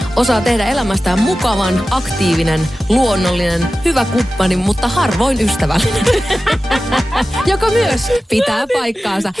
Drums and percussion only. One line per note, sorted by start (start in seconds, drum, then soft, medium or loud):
0.01 kick loud
0.01 closed hi-hat loud
0.01 ride medium
0.13 closed hi-hat soft
0.24 open hi-hat loud
0.36 closed hi-hat soft
0.47 kick loud
0.47 clap loud
0.47 closed hi-hat loud
0.47 ride medium
0.59 closed hi-hat soft
0.71 open hi-hat medium
0.83 closed hi-hat soft
0.94 kick loud
0.94 closed hi-hat loud
0.94 ride medium
1.06 closed hi-hat soft
1.17 clap medium
1.17 open hi-hat loud
1.29 closed hi-hat soft
1.40 kick loud
1.40 clap loud
1.40 closed hi-hat loud
1.40 ride medium
1.52 closed hi-hat soft
1.64 open hi-hat medium
1.76 closed hi-hat soft
1.87 kick loud
1.87 closed hi-hat loud
1.87 crash loud
1.87 ride medium
1.99 closed hi-hat soft
2.11 open hi-hat loud
2.22 closed hi-hat soft
2.34 kick loud
2.34 clap loud
2.34 closed hi-hat loud
2.34 ride medium
2.46 closed hi-hat soft
2.57 open hi-hat loud
2.69 closed hi-hat soft
2.80 kick loud
2.80 closed hi-hat loud
2.80 ride medium
2.92 closed hi-hat soft
3.04 open hi-hat loud
3.15 closed hi-hat soft
3.27 kick loud
3.27 clap loud
3.27 closed hi-hat loud
3.27 ride medium
3.38 closed hi-hat soft
3.50 open hi-hat medium
3.62 closed hi-hat soft
3.73 kick loud
3.73 closed hi-hat medium
3.73 ride medium
3.85 closed hi-hat soft
3.96 open hi-hat loud
4.08 closed hi-hat soft
4.20 kick loud
4.20 clap loud
4.20 closed hi-hat loud
4.20 ride medium
4.31 closed hi-hat soft
4.43 open hi-hat loud
4.55 closed hi-hat soft
4.66 kick loud
4.66 closed hi-hat medium
4.66 ride medium
4.78 closed hi-hat soft
4.90 open hi-hat loud
5.01 closed hi-hat soft
5.13 kick loud
5.13 clap loud
5.13 closed hi-hat medium
5.13 ride medium
5.24 closed hi-hat soft
5.36 open hi-hat loud
5.48 closed hi-hat soft
5.59 kick loud
5.59 closed hi-hat loud
5.59 ride medium
5.71 closed hi-hat soft
5.83 open hi-hat loud
5.94 closed hi-hat soft
6.06 kick loud
6.06 clap loud
6.06 closed hi-hat loud
6.06 ride medium
6.17 closed hi-hat soft
6.29 open hi-hat loud
6.41 closed hi-hat soft
6.52 kick loud
6.52 closed hi-hat medium
6.52 ride medium
6.64 closed hi-hat soft
6.76 open hi-hat loud
6.87 closed hi-hat soft
6.99 kick loud
6.99 clap loud
6.99 closed hi-hat medium
6.99 ride medium
7.10 closed hi-hat soft
7.22 open hi-hat loud
7.34 closed hi-hat soft
7.45 kick loud
7.45 closed hi-hat medium
7.45 ride medium
7.57 closed hi-hat soft
7.69 open hi-hat loud
7.80 closed hi-hat soft
7.92 kick loud
7.92 clap loud
7.92 closed hi-hat medium
7.92 ride medium
8.03 closed hi-hat soft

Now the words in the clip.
Osaa tehdä elämästään mukavan, aktiivinen, luonnollinen, hyvä kumppani, mutta harvoin ystävällinen. Joka myös pitää paikkaansa.